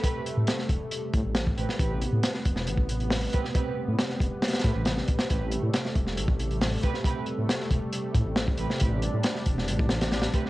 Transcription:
<<
  \new Staff \with { instrumentName = "String section" } { \time 4/4 \key a \minor \tempo 4 = 137 <a c' g' b'>8 r2. <a c' g' b'>8 | <a c' g' b'>8 r2. <a c' g' b'>8 | <a c' g' b'>8 r2 <a c' g' b'>8 r4 | <a c' g' b'>8 r2. <a c' g' b'>8 |
<a c' g' b'>8 r2. <a c' g' b'>8 | <a c' g' b'>8 r2. <a c' g' b'>8 | }
  \new Staff \with { instrumentName = "Analog synth pad" } { \time 4/4 \key a \minor << { a1 | b1~ | b1 | a1~ |
a1 | d'1 | } \\ { <c g>1~ | <c g>1~ | <c g>1~ | <c g>1~ |
<c g>1~ | <c g>1 | } >> }
  \new Staff \with { instrumentName = "Detuned saw bass" } { \clef bass \time 4/4 \key a \minor r8. a,16 r8 e,,16 r8. a,16 a,,8 r16 a,,16 r16 | a,,8 r16 a,16 r8 e,,8 a,,4~ a,,16 r8. | r8. a,16 r8 e,,16 r8. a,16 a,,8 r16 a,,16 r16 | a,,8 r16 a,16 r8 e,,8 a,,4~ a,,16 r8. |
r8. a,16 r8 e,,16 r8. a,16 a,,8 r16 a,,16 r16 | a,,8 r16 a,16 r8 e,,8 a,,4~ a,,16 r8. | }
  \new DrumStaff \with { instrumentName = "Drums" } \drummode { \time 4/4 <hh bd>8 hh8 <hh sn>16 sn16 <hh bd>8 hh8 <hh bd>8 <hh sn>16 bd16 hh16 sn16 | <hh bd>8 hh8 <hh sn>16 sn16 <hh bd>16 sn16 hh16 bd16 hh16 hh16 <hho sn>8 <hh bd>16 sn16 | <hh bd>4 <hh sn>16 sn16 <hh bd>8 <hh sn>32 <hh sn>32 <hh sn>32 <hh sn>32 <hh bd>8 <hh sn>16 sn16 <hh bd>16 <hh sn>16 | <hh bd>8 hh8 <hh sn>16 sn16 <hh bd>16 sn16 hh16 bd16 hh16 hh16 <hho sn>8 <hh bd>16 sn16 |
<hh bd>8 hh8 <hh sn>16 sn16 <hh bd>8 hh8 <hh bd>8 <hh sn>16 bd16 hh16 sn16 | <hh bd>8 hh8 <hh sn>16 sn16 <hh bd>16 sn16 hh16 bd16 <hh sn>16 <hh sn>16 <hh sn>16 <hh sn>16 <hh bd>16 sn16 | }
>>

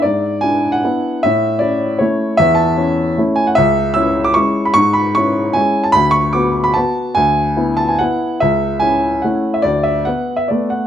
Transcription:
\new Staff \with { instrumentName = "Upright piano" } { \time 3/4 \key a \major \tempo 4 = 149 << { d''4 gis''8. fis''4~ fis''16 | e''4 d''4 cis''4 | e''8 a''4 r4 gis''16 fis''16 | e''4 e'''8. d'''16 cis'''8. b''16 |
cis'''8 b''8 cis'''4 gis''8. a''16 | b''8 cis'''8 d'''8. b''16 a''4 | gis''4. a''16 gis''16 fis''4 | e''4 gis''4 fis''8. e''16 |
d''8 e''8 fis''8. e''16 d''8 fis''8 | } \\ { gis,4 <d' e'>4 <b d' e'>4 | a,4 <cis' e'>4 <a cis' e'>4 | e,4 <cis' e'>4 <a cis' e'>4 | cis,4 <cis' e'>4 <gis cis' e'>4 |
gis,4 <cis' e'>4 <gis cis' e'>4 | d,4 <b fis'>4 <b fis'>4 | d,4 <b e'>4 <b e'>4 | cis,4 <cis' e'>4 <a cis' e'>4 |
d,4 <b b'>4 <a b b'>4 | } >> }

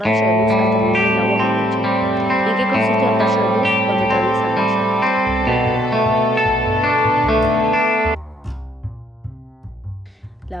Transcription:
<<
  \new Staff \with { instrumentName = "String section" } { \time 6/8 \key a \minor \tempo 4. = 44 << { a'2.~ | a'2.~ | a'2. | } \\ { <g c'>2.~ | <g c'>2. | <d b>2. | } >> }
  \new Staff \with { instrumentName = "Clean electric guitar" } { \time 6/8 \key a \minor a,8 g8 g'8 c'8 g8 c'8 | a,8 g8 g'8 c'8 g8 c'8 | b,8 a8 a'8 d'8 a8 d'8 | }
>>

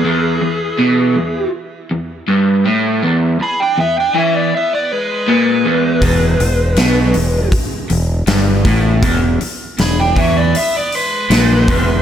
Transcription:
<<
  \new Staff \with { instrumentName = "Lead electric guitar" } { \time 4/4 \key e \mixolydian \tempo 4 = 80 gis'2 r2 | r8 b''16 g''16 e''16 g''16 e''16 d''16 e''16 d''16 b'8 b'4~ | b'2 r2 | r4 b''16 g''16 e''16 d''16 e''16 d''16 b'4. | }
  \new Staff \with { instrumentName = "Lead electric guitar" } { \time 4/4 \key e \mixolydian e2 r2 | r8 gis'16 d'16 b16 d'16 cis'16 b16 b16 b16 gis8 gis4~ | gis2 r2 | r4 gis'16 d'16 cis'16 b16 b16 b16 gis4. | }
  \new Staff \with { instrumentName = "Overdriven electric guitar" } { \clef bass \time 4/4 \key e \mixolydian e,8 e,8 b,8 e,8 r8 e,8 g,8 a,8 | e,8 r8 e,8 e8 r4 ais,8 e,8 | e,8 e,8 b,8 e,8 r8 e,8 g,8 a,8 | e,8 r8 e,8 e8 r4 ais,8 e,8 | }
  \new Staff \with { instrumentName = "Fingered electric bass" } { \clef bass \time 4/4 \key e \mixolydian r1 | r1 | e,,8 e,,8 b,,8 e,,8 r8 e,,8 g,,8 a,,8 | e,,8 r8 e,,8 e,8 r4 ais,,8 e,,8 | }
  \new DrumStaff \with { instrumentName = "Drums" } \drummode { \time 4/4 r4 r4 r4 r4 | r4 r4 r4 r4 | <hho bd>8 hho8 <hho sn>8 hho8 <hho bd>8 hho8 <hho sn>8 <hho bd>8 | <hho bd>8 hho8 <hho sn>8 <hho bd>8 hho8 hho8 <hho sn>8 <hho bd>8 | }
>>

